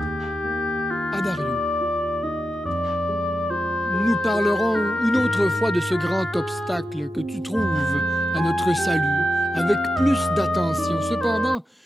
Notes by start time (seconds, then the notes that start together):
Already playing: D#2 G4
0.44 A#3
0.90 F4
1.37 G4 D5
1.81 F4
2.23 D#4 D#5
2.65 F2 D5
3.08 G#3
3.50 F4 C5
3.93 G#4
4.34 F4
4.74 D4 A#4
5.14 G#2
5.53 G#3
5.93 F4
6.33 G#4
6.76 F4
7.16 C4
7.54 F2 C5
7.96 G#3
8.38 F4 G#5
8.77 G4 G5
9.18 F4
9.57 C4 F5
9.96 F2 D#5
10.37 G#3
10.78 D#4 D5
11.21 A#4 C5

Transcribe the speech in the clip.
Adario. Nous parlerons une autre fois de ce grand obstacle que tu trouves à notre salut avec plus d'attention. Cependant,